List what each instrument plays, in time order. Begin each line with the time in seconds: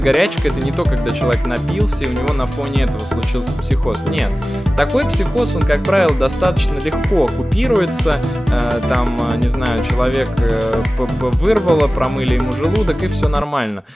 Already playing: analog synth pad E4 B4 E5
0.02 analog synth bass B1, synth arpeggio sound E4 E5, low conga
0.14 synth arpeggio sound E5 E6, cross-stick, snare, closed hi-hat, open hi-hat
0.26 supersaw synth E3, synth bell E4, synth arpeggio sound E4 E5, snare, closed hi-hat
0.37 synth arpeggio sound G5 G6, finger snap, kick, snare, closed hi-hat
0.49 analog synth bass B1, synth arpeggio sound E4 E5, cross-stick, snare, closed hi-hat
0.61 synth arpeggio sound G5 G6, closed hi-hat, open hi-hat, low conga
0.73 synth arpeggio sound E5 E6, snare, closed hi-hat
0.85 analog synth bass D2, synth arpeggio sound D4 D5, supersaw synth D4, analog synth pad D4 A4, synth bell D5, kick, closed hi-hat
0.97 synth arpeggio sound F4 F5, snare
1.09 synth arpeggio sound D4 D5, cross-stick, closed hi-hat, open hi-hat, low conga
1.21 analog synth bass D2, supersaw synth E4, synth arpeggio sound D5 D6, synth bell E5, closed hi-hat
1.33 synth arpeggio sound D4 D5, finger snap, kick, snare, closed hi-hat
1.45 synth arpeggio sound F5 F6, cross-stick
1.57 analog synth bass D2, synth arpeggio sound D4 D5, closed hi-hat, open hi-hat
1.69 synth arpeggio sound A4 A5, closed hi-hat, low conga
1.80 synth arpeggio sound D4 D5, kick, closed hi-hat
1.92 analog synth bass D1, synth arpeggio sound D5 D6, cross-stick
2.04 synth arpeggio sound A4 A5, finger snap, closed hi-hat, open hi-hat
2.16 supersaw synth B3, synth arpeggio sound F4 F5, synth bell B4, closed hi-hat
2.28 synth arpeggio sound D4 D5, finger snap, kick, cross-stick, snare, closed hi-hat, low conga
2.40 analog synth bass A1, closed hi-hat
2.52 synth arpeggio sound D5 D6, closed hi-hat, open hi-hat
2.64 synth arpeggio sound D4 D5, closed hi-hat
2.76 analog synth bass E1, supersaw synth B3, analog synth pad E4 B4, synth bell B4, synth arpeggio sound E5 E6, kick, cross-stick, closed hi-hat
2.88 synth arpeggio sound E4 E5, snare, low conga
2.99 synth arpeggio sound G5 G6, closed hi-hat, open hi-hat
3.11 analog synth bass E1, supersaw synth B3, synth arpeggio sound E4 E5, synth bell B4, cross-stick
3.23 synth arpeggio sound B4 B5, finger snap, kick, snare, closed hi-hat
3.35 synth arpeggio sound E4 E5
3.47 analog synth bass E1, synth arpeggio sound E5 E6, snare, closed hi-hat, open hi-hat, low conga
3.59 cross-stick, closed hi-hat
3.71 kick, closed hi-hat
3.83 analog synth bass E2, synth arpeggio sound E4 E5
3.95 synth arpeggio sound G5 G6, cross-stick, closed hi-hat, open hi-hat
4.06 supersaw synth G3, synth arpeggio sound E4 E5, synth bell G4, snare, closed hi-hat, low conga
4.18 synth arpeggio sound B4 B5, finger snap, kick, snare, closed hi-hat
4.30 analog synth bass B1, synth arpeggio sound E4 E5, closed hi-hat
4.42 synth arpeggio sound E5 E6, cross-stick, closed hi-hat, open hi-hat
4.54 synth arpeggio sound E4 E5, closed hi-hat
4.66 analog synth bass G1, analog synth pad G3 D4 A4, supersaw synth D4, synth arpeggio sound D4 D5, synth bell D5, kick, closed hi-hat, low conga
4.78 synth arpeggio sound G4 G5, cross-stick, snare
4.90 synth arpeggio sound D4 D5, closed hi-hat, open hi-hat
5.02 analog synth bass G1, supersaw synth E4, synth arpeggio sound B4 B5, synth bell E5, closed hi-hat
5.14 synth arpeggio sound D4 D5, finger snap, kick, snare, closed hi-hat
5.26 synth arpeggio sound D5 D6, cross-stick, low conga
5.37 analog synth bass G1, synth arpeggio sound D4 D5, closed hi-hat, open hi-hat
5.49 synth arpeggio sound A4 A5, closed hi-hat
5.61 synth arpeggio sound D4 D5, kick, cross-stick, closed hi-hat
5.73 analog synth bass G2, synth arpeggio sound B4 B5
5.85 synth arpeggio sound A4 A5, finger snap, closed hi-hat, open hi-hat, low conga
5.97 supersaw synth B3, synth arpeggio sound G4 G5, synth bell B4, closed hi-hat
6.09 synth arpeggio sound D4 D5, finger snap, kick, cross-stick, snare, closed hi-hat
6.21 analog synth bass D1, closed hi-hat
6.33 synth arpeggio sound B4 B5, closed hi-hat, open hi-hat
6.45 synth arpeggio sound D4 D5, cross-stick, closed hi-hat, low conga
6.56 analog synth bass E1, analog synth pad E4 B4 E5, supersaw synth G4, synth arpeggio sound E5 E6, synth bell G5, kick, closed hi-hat
6.68 synth arpeggio sound E4 E5, snare
6.80 synth arpeggio sound G5 G6, closed hi-hat, open hi-hat
6.92 analog synth bass E1, supersaw synth E4, synth arpeggio sound E4 E5, synth bell E5, cross-stick, closed hi-hat
7.04 synth arpeggio sound B4 B5, finger snap, kick, snare, closed hi-hat, low conga
7.16 synth arpeggio sound E4 E5
7.28 analog synth bass E1, synth arpeggio sound E5 E6, cross-stick, snare, closed hi-hat, open hi-hat
7.40 closed hi-hat
7.52 kick, closed hi-hat
7.64 analog synth bass E2, synth arpeggio sound E4 E5, low conga
7.76 synth arpeggio sound B5, cross-stick, closed hi-hat, open hi-hat
7.88 supersaw synth B3, synth arpeggio sound E4 E5, synth bell B4, snare, closed hi-hat
7.99 synth arpeggio sound E5 E6, finger snap, kick, snare, closed hi-hat
8.11 analog synth bass B1, synth arpeggio sound B4 B5, cross-stick, closed hi-hat
8.23 synth arpeggio sound E4 E5, closed hi-hat, open hi-hat, low conga
8.35 synth arpeggio sound E4 E5, closed hi-hat
8.47 analog synth bass D2, synth arpeggio sound D4 D5, analog synth pad D4 A4, supersaw synth D4, synth bell D5, kick, closed hi-hat
8.59 synth arpeggio sound F4 F5, snare
8.71 synth arpeggio sound D4 D5, cross-stick, closed hi-hat, open hi-hat, low conga
8.83 analog synth bass D2, supersaw synth E4, synth arpeggio sound D5 D6, synth bell E5, closed hi-hat
8.95 synth arpeggio sound D4 D5, finger snap, kick, snare, closed hi-hat
9.06 synth arpeggio sound F5 F6, cross-stick
9.18 analog synth bass D2, synth arpeggio sound D4 D5, closed hi-hat, open hi-hat
9.30 synth arpeggio sound A4 A5, closed hi-hat, low conga
9.42 synth arpeggio sound D4 D5, kick, closed hi-hat
9.54 analog synth bass D1, synth arpeggio sound D5 D6, cross-stick
9.66 synth arpeggio sound A4 A5, finger snap, closed hi-hat, open hi-hat
9.78 supersaw synth B3, synth arpeggio sound F4 F5, synth bell B4, closed hi-hat
9.90 synth arpeggio sound D4 D5, finger snap, kick, cross-stick, snare, closed hi-hat, low conga
10.02 analog synth bass A1, closed hi-hat
10.14 synth arpeggio sound D5 D6, closed hi-hat, open hi-hat
10.26 synth arpeggio sound D4 D5, closed hi-hat
10.37 analog synth bass E1, supersaw synth B3, analog synth pad E4 B4, synth bell B4, synth arpeggio sound E5 E6, kick, cross-stick, closed hi-hat
10.49 synth arpeggio sound E4 E5, snare, low conga
10.61 synth arpeggio sound G5 G6, closed hi-hat, open hi-hat
10.73 analog synth bass E1, supersaw synth B3, synth arpeggio sound E4 E5, synth bell B4, cross-stick
10.85 synth arpeggio sound B4 B5, finger snap, kick, snare, closed hi-hat
10.97 synth arpeggio sound E4 E5
11.09 analog synth bass E1, synth arpeggio sound E5 E6, snare, closed hi-hat, open hi-hat, low conga
11.21 cross-stick, closed hi-hat
11.33 kick, closed hi-hat
11.45 analog synth bass E2, synth arpeggio sound E4 E5
11.56 synth arpeggio sound G5 G6, cross-stick, closed hi-hat, open hi-hat
11.68 supersaw synth G3, synth arpeggio sound E4 E5, synth bell G4, snare, low conga
11.80 synth arpeggio sound B4 B5, finger snap, kick, snare, closed hi-hat
11.92 analog synth bass B1, synth arpeggio sound E4 E5, closed hi-hat
12.04 synth arpeggio sound E5 E6, cross-stick, closed hi-hat, open hi-hat
12.16 synth arpeggio sound E4 E5, closed hi-hat
12.28 analog synth bass G1, analog synth pad G3 D4 A4, synth arpeggio sound D4 D5, supersaw synth D4, synth bell D5, kick, closed hi-hat, low conga
12.40 synth arpeggio sound G4 G5, cross-stick, snare
12.52 synth arpeggio sound D4 D5, closed hi-hat, open hi-hat
12.64 analog synth bass G1, supersaw synth E4, synth arpeggio sound B4 B5, synth bell E5, closed hi-hat
12.75 synth arpeggio sound D4 D5, finger snap, kick, snare, closed hi-hat
12.88 synth arpeggio sound D5 D6, cross-stick, low conga
12.99 analog synth bass G1, synth arpeggio sound D4 D5, closed hi-hat, open hi-hat
13.11 synth arpeggio sound A4 A5, closed hi-hat
13.23 synth arpeggio sound D4 D5, kick, cross-stick, closed hi-hat
13.35 analog synth bass G2, synth arpeggio sound B4 B5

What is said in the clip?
горячка это не то, когда человек напился, и у него на фоне этого случился психоз. Нет. Такой психоз, он, как правило, достаточно легко купируется. Э, там, э, не знаю, человек э, вырвало, промыли ему желудок, и все нормально.